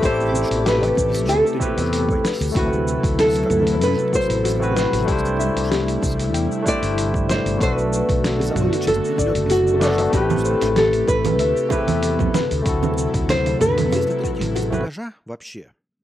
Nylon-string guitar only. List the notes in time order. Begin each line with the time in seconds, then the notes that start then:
0.05 C5
0.68 B4
1.29 A4
2.57 F#4
3.20 A4
3.83 B4
4.15 C5
6.68 D5
7.31 C5
7.63 C5
7.74 B4
8.88 A4
9.51 F#4
10.14 G4
10.77 A4
11.08 B4
13.30 C5
13.61 B4